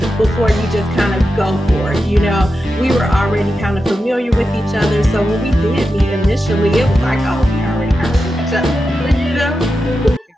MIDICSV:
0, 0, Header, 1, 6, 480
1, 0, Start_track
1, 0, Key_signature, 1, "minor"
1, 0, Tempo, 479233
1, 490, Time_signature, 4, 2, 24, 8
1, 10184, End_track
2, 0, Start_track
2, 0, Title_t, "Lead electric guitar"
2, 0, Program_c, 0, 29
2, 8403, Note_on_c, 0, 76, 89
2, 8522, Note_off_c, 0, 76, 0
2, 8529, Note_on_c, 0, 71, 74
2, 8645, Note_off_c, 0, 71, 0
2, 8648, Note_on_c, 0, 76, 75
2, 8764, Note_off_c, 0, 76, 0
2, 8778, Note_on_c, 0, 74, 79
2, 8885, Note_off_c, 0, 74, 0
2, 8885, Note_on_c, 0, 76, 83
2, 9002, Note_off_c, 0, 76, 0
2, 9017, Note_on_c, 0, 71, 89
2, 9128, Note_off_c, 0, 71, 0
2, 9152, Note_on_c, 0, 76, 77
2, 9271, Note_off_c, 0, 76, 0
2, 9271, Note_on_c, 0, 74, 73
2, 9378, Note_off_c, 0, 74, 0
2, 9378, Note_on_c, 0, 71, 96
2, 10184, Note_off_c, 0, 71, 0
2, 10184, End_track
3, 0, Start_track
3, 0, Title_t, "Tonewheel organ"
3, 0, Program_c, 1, 16
3, 0, Note_on_c, 1, 64, 63
3, 0, Note_on_c, 1, 67, 65
3, 0, Note_on_c, 1, 71, 64
3, 441, Note_off_c, 1, 71, 0
3, 444, Note_off_c, 1, 64, 0
3, 444, Note_off_c, 1, 67, 0
3, 475, Note_on_c, 1, 65, 65
3, 477, Note_on_c, 1, 68, 66
3, 482, Note_on_c, 1, 60, 67
3, 488, Note_on_c, 1, 56, 67
3, 643, Note_off_c, 1, 65, 0
3, 644, Note_off_c, 1, 68, 0
3, 647, Note_off_c, 1, 60, 0
3, 649, Note_off_c, 1, 56, 0
3, 653, Note_on_c, 1, 55, 71
3, 655, Note_on_c, 1, 67, 69
3, 656, Note_on_c, 1, 64, 67
3, 658, Note_on_c, 1, 59, 69
3, 4298, Note_off_c, 1, 55, 0
3, 4299, Note_off_c, 1, 67, 0
3, 4300, Note_off_c, 1, 64, 0
3, 4301, Note_off_c, 1, 59, 0
3, 4324, Note_on_c, 1, 56, 67
3, 4332, Note_on_c, 1, 63, 64
3, 4334, Note_on_c, 1, 68, 66
3, 4340, Note_on_c, 1, 75, 66
3, 4485, Note_on_c, 1, 74, 69
3, 4489, Note_off_c, 1, 56, 0
3, 4490, Note_on_c, 1, 55, 71
3, 4493, Note_off_c, 1, 63, 0
3, 4494, Note_off_c, 1, 68, 0
3, 4496, Note_on_c, 1, 67, 74
3, 4497, Note_off_c, 1, 75, 0
3, 4504, Note_on_c, 1, 62, 70
3, 8128, Note_off_c, 1, 74, 0
3, 8131, Note_off_c, 1, 55, 0
3, 8133, Note_off_c, 1, 67, 0
3, 8138, Note_off_c, 1, 62, 0
3, 8157, Note_on_c, 1, 67, 68
3, 8158, Note_on_c, 1, 64, 71
3, 8162, Note_on_c, 1, 71, 66
3, 8165, Note_on_c, 1, 59, 68
3, 10184, Note_off_c, 1, 59, 0
3, 10184, Note_off_c, 1, 64, 0
3, 10184, Note_off_c, 1, 67, 0
3, 10184, Note_off_c, 1, 71, 0
3, 10184, End_track
4, 0, Start_track
4, 0, Title_t, "Overdriven electric guitar"
4, 0, Program_c, 2, 29
4, 14, Note_on_c, 2, 43, 90
4, 245, Note_off_c, 2, 43, 0
4, 249, Note_on_c, 2, 40, 90
4, 483, Note_off_c, 2, 40, 0
4, 495, Note_on_c, 2, 40, 101
4, 966, Note_off_c, 2, 40, 0
4, 975, Note_on_c, 2, 47, 87
4, 1205, Note_on_c, 2, 43, 104
4, 1206, Note_off_c, 2, 47, 0
4, 1682, Note_off_c, 2, 43, 0
4, 1683, Note_on_c, 2, 50, 98
4, 1921, Note_off_c, 2, 50, 0
4, 1927, Note_on_c, 2, 40, 77
4, 2122, Note_off_c, 2, 40, 0
4, 2172, Note_on_c, 2, 52, 104
4, 2405, Note_off_c, 2, 52, 0
4, 2409, Note_on_c, 2, 40, 70
4, 2603, Note_off_c, 2, 40, 0
4, 2652, Note_on_c, 2, 50, 103
4, 2885, Note_off_c, 2, 50, 0
4, 2885, Note_on_c, 2, 40, 98
4, 3122, Note_off_c, 2, 40, 0
4, 3127, Note_on_c, 2, 43, 100
4, 3602, Note_off_c, 2, 43, 0
4, 3606, Note_on_c, 2, 40, 66
4, 3802, Note_off_c, 2, 40, 0
4, 4330, Note_on_c, 2, 43, 101
4, 4804, Note_off_c, 2, 43, 0
4, 4805, Note_on_c, 2, 50, 96
4, 5042, Note_off_c, 2, 50, 0
4, 5057, Note_on_c, 2, 45, 101
4, 5522, Note_off_c, 2, 45, 0
4, 5526, Note_on_c, 2, 52, 92
4, 5762, Note_off_c, 2, 52, 0
4, 5782, Note_on_c, 2, 43, 78
4, 5969, Note_off_c, 2, 43, 0
4, 6008, Note_on_c, 2, 55, 95
4, 6243, Note_off_c, 2, 55, 0
4, 6245, Note_on_c, 2, 43, 72
4, 6440, Note_off_c, 2, 43, 0
4, 6486, Note_on_c, 2, 52, 104
4, 6722, Note_off_c, 2, 52, 0
4, 6729, Note_on_c, 2, 43, 99
4, 6963, Note_off_c, 2, 43, 0
4, 6973, Note_on_c, 2, 48, 95
4, 7444, Note_off_c, 2, 48, 0
4, 7456, Note_on_c, 2, 45, 89
4, 7922, Note_on_c, 2, 40, 94
4, 7925, Note_off_c, 2, 45, 0
4, 8140, Note_off_c, 2, 40, 0
4, 8152, Note_on_c, 2, 40, 76
4, 8159, Note_on_c, 2, 47, 94
4, 8376, Note_off_c, 2, 40, 0
4, 8379, Note_off_c, 2, 47, 0
4, 8411, Note_on_c, 2, 40, 67
4, 8411, Note_on_c, 2, 47, 85
4, 8625, Note_off_c, 2, 40, 0
4, 8625, Note_off_c, 2, 47, 0
4, 8645, Note_on_c, 2, 40, 76
4, 8650, Note_on_c, 2, 49, 82
4, 8862, Note_off_c, 2, 40, 0
4, 8864, Note_off_c, 2, 49, 0
4, 8898, Note_on_c, 2, 40, 77
4, 8904, Note_on_c, 2, 49, 84
4, 9108, Note_off_c, 2, 40, 0
4, 9111, Note_off_c, 2, 49, 0
4, 9142, Note_on_c, 2, 40, 79
4, 9142, Note_on_c, 2, 47, 84
4, 9350, Note_off_c, 2, 40, 0
4, 9350, Note_off_c, 2, 47, 0
4, 9377, Note_on_c, 2, 40, 67
4, 9384, Note_on_c, 2, 47, 76
4, 9587, Note_off_c, 2, 40, 0
4, 9591, Note_off_c, 2, 47, 0
4, 9624, Note_on_c, 2, 49, 89
4, 9625, Note_on_c, 2, 40, 74
4, 9830, Note_off_c, 2, 49, 0
4, 9831, Note_off_c, 2, 40, 0
4, 9858, Note_on_c, 2, 40, 75
4, 9865, Note_on_c, 2, 49, 75
4, 10067, Note_off_c, 2, 40, 0
4, 10071, Note_off_c, 2, 49, 0
4, 10094, Note_on_c, 2, 40, 78
4, 10098, Note_on_c, 2, 47, 77
4, 10184, Note_off_c, 2, 40, 0
4, 10184, Note_off_c, 2, 47, 0
4, 10184, End_track
5, 0, Start_track
5, 0, Title_t, "Fingered electric bass"
5, 0, Program_c, 3, 33
5, 2, Note_on_c, 3, 31, 81
5, 229, Note_off_c, 3, 31, 0
5, 242, Note_on_c, 3, 28, 75
5, 469, Note_off_c, 3, 28, 0
5, 487, Note_on_c, 3, 28, 90
5, 936, Note_off_c, 3, 28, 0
5, 974, Note_on_c, 3, 35, 94
5, 1196, Note_off_c, 3, 35, 0
5, 1206, Note_on_c, 3, 31, 84
5, 1656, Note_off_c, 3, 31, 0
5, 1694, Note_on_c, 3, 38, 91
5, 1917, Note_off_c, 3, 38, 0
5, 1939, Note_on_c, 3, 28, 83
5, 2160, Note_off_c, 3, 28, 0
5, 2175, Note_on_c, 3, 40, 89
5, 2397, Note_off_c, 3, 40, 0
5, 2406, Note_on_c, 3, 28, 75
5, 2633, Note_off_c, 3, 28, 0
5, 2670, Note_on_c, 3, 38, 89
5, 2885, Note_off_c, 3, 38, 0
5, 2912, Note_on_c, 3, 28, 94
5, 3121, Note_off_c, 3, 28, 0
5, 3127, Note_on_c, 3, 31, 88
5, 3577, Note_off_c, 3, 31, 0
5, 3628, Note_on_c, 3, 28, 79
5, 3845, Note_off_c, 3, 28, 0
5, 4332, Note_on_c, 3, 31, 92
5, 4779, Note_off_c, 3, 31, 0
5, 4821, Note_on_c, 3, 38, 95
5, 5040, Note_off_c, 3, 38, 0
5, 5054, Note_on_c, 3, 33, 92
5, 5500, Note_off_c, 3, 33, 0
5, 5532, Note_on_c, 3, 40, 92
5, 5755, Note_off_c, 3, 40, 0
5, 5785, Note_on_c, 3, 31, 75
5, 6002, Note_off_c, 3, 31, 0
5, 6013, Note_on_c, 3, 43, 84
5, 6236, Note_off_c, 3, 43, 0
5, 6256, Note_on_c, 3, 31, 76
5, 6477, Note_off_c, 3, 31, 0
5, 6497, Note_on_c, 3, 40, 86
5, 6717, Note_off_c, 3, 40, 0
5, 6728, Note_on_c, 3, 31, 89
5, 6953, Note_off_c, 3, 31, 0
5, 6965, Note_on_c, 3, 36, 88
5, 7414, Note_off_c, 3, 36, 0
5, 7445, Note_on_c, 3, 33, 94
5, 7893, Note_off_c, 3, 33, 0
5, 7919, Note_on_c, 3, 28, 89
5, 8147, Note_off_c, 3, 28, 0
5, 8161, Note_on_c, 3, 40, 75
5, 8630, Note_off_c, 3, 40, 0
5, 8661, Note_on_c, 3, 38, 90
5, 9119, Note_off_c, 3, 38, 0
5, 9128, Note_on_c, 3, 40, 83
5, 9592, Note_off_c, 3, 40, 0
5, 9624, Note_on_c, 3, 33, 88
5, 10080, Note_off_c, 3, 33, 0
5, 10097, Note_on_c, 3, 35, 76
5, 10184, Note_off_c, 3, 35, 0
5, 10184, End_track
6, 0, Start_track
6, 0, Title_t, "Drums"
6, 4, Note_on_c, 9, 42, 69
6, 17, Note_on_c, 9, 38, 91
6, 104, Note_off_c, 9, 42, 0
6, 117, Note_off_c, 9, 38, 0
6, 244, Note_on_c, 9, 36, 94
6, 244, Note_on_c, 9, 42, 58
6, 344, Note_off_c, 9, 36, 0
6, 344, Note_off_c, 9, 42, 0
6, 480, Note_on_c, 9, 49, 112
6, 484, Note_on_c, 9, 36, 101
6, 581, Note_off_c, 9, 49, 0
6, 584, Note_off_c, 9, 36, 0
6, 968, Note_on_c, 9, 46, 55
6, 981, Note_on_c, 9, 38, 110
6, 1068, Note_off_c, 9, 46, 0
6, 1081, Note_off_c, 9, 38, 0
6, 1207, Note_on_c, 9, 36, 106
6, 1307, Note_off_c, 9, 36, 0
6, 1452, Note_on_c, 9, 46, 60
6, 1552, Note_off_c, 9, 46, 0
6, 1689, Note_on_c, 9, 36, 102
6, 1789, Note_off_c, 9, 36, 0
6, 1933, Note_on_c, 9, 46, 51
6, 1946, Note_on_c, 9, 38, 91
6, 2033, Note_off_c, 9, 46, 0
6, 2046, Note_off_c, 9, 38, 0
6, 2171, Note_on_c, 9, 36, 105
6, 2272, Note_off_c, 9, 36, 0
6, 2410, Note_on_c, 9, 36, 88
6, 2416, Note_on_c, 9, 46, 63
6, 2510, Note_off_c, 9, 36, 0
6, 2516, Note_off_c, 9, 46, 0
6, 2889, Note_on_c, 9, 46, 56
6, 2902, Note_on_c, 9, 38, 103
6, 2989, Note_off_c, 9, 46, 0
6, 3002, Note_off_c, 9, 38, 0
6, 3130, Note_on_c, 9, 36, 95
6, 3230, Note_off_c, 9, 36, 0
6, 3373, Note_on_c, 9, 46, 62
6, 3473, Note_off_c, 9, 46, 0
6, 3851, Note_on_c, 9, 46, 49
6, 3864, Note_on_c, 9, 38, 95
6, 3951, Note_off_c, 9, 46, 0
6, 3964, Note_off_c, 9, 38, 0
6, 4332, Note_on_c, 9, 36, 103
6, 4332, Note_on_c, 9, 46, 58
6, 4432, Note_off_c, 9, 36, 0
6, 4433, Note_off_c, 9, 46, 0
6, 4814, Note_on_c, 9, 46, 52
6, 4827, Note_on_c, 9, 38, 111
6, 4914, Note_off_c, 9, 46, 0
6, 4927, Note_off_c, 9, 38, 0
6, 5053, Note_on_c, 9, 36, 98
6, 5153, Note_off_c, 9, 36, 0
6, 5294, Note_on_c, 9, 46, 62
6, 5394, Note_off_c, 9, 46, 0
6, 5535, Note_on_c, 9, 36, 99
6, 5636, Note_off_c, 9, 36, 0
6, 5772, Note_on_c, 9, 46, 48
6, 5785, Note_on_c, 9, 38, 106
6, 5872, Note_off_c, 9, 46, 0
6, 5885, Note_off_c, 9, 38, 0
6, 6012, Note_on_c, 9, 36, 108
6, 6112, Note_off_c, 9, 36, 0
6, 6252, Note_on_c, 9, 36, 88
6, 6253, Note_on_c, 9, 46, 55
6, 6352, Note_off_c, 9, 36, 0
6, 6353, Note_off_c, 9, 46, 0
6, 6731, Note_on_c, 9, 46, 63
6, 6744, Note_on_c, 9, 38, 112
6, 6831, Note_off_c, 9, 46, 0
6, 6844, Note_off_c, 9, 38, 0
6, 6967, Note_on_c, 9, 36, 101
6, 7067, Note_off_c, 9, 36, 0
6, 7199, Note_on_c, 9, 46, 64
6, 7299, Note_off_c, 9, 46, 0
6, 7442, Note_on_c, 9, 36, 103
6, 7542, Note_off_c, 9, 36, 0
6, 7673, Note_on_c, 9, 48, 55
6, 7773, Note_off_c, 9, 48, 0
6, 7919, Note_on_c, 9, 36, 93
6, 8019, Note_off_c, 9, 36, 0
6, 8040, Note_on_c, 9, 38, 86
6, 8140, Note_off_c, 9, 38, 0
6, 8148, Note_on_c, 9, 49, 109
6, 8158, Note_on_c, 9, 36, 113
6, 8248, Note_off_c, 9, 49, 0
6, 8258, Note_off_c, 9, 36, 0
6, 8637, Note_on_c, 9, 46, 53
6, 8650, Note_on_c, 9, 38, 104
6, 8737, Note_off_c, 9, 46, 0
6, 8750, Note_off_c, 9, 38, 0
6, 9125, Note_on_c, 9, 46, 60
6, 9126, Note_on_c, 9, 36, 118
6, 9225, Note_off_c, 9, 46, 0
6, 9227, Note_off_c, 9, 36, 0
6, 9609, Note_on_c, 9, 46, 52
6, 9622, Note_on_c, 9, 38, 90
6, 9709, Note_off_c, 9, 46, 0
6, 9722, Note_off_c, 9, 38, 0
6, 10092, Note_on_c, 9, 36, 113
6, 10093, Note_on_c, 9, 46, 58
6, 10184, Note_off_c, 9, 36, 0
6, 10184, Note_off_c, 9, 46, 0
6, 10184, End_track
0, 0, End_of_file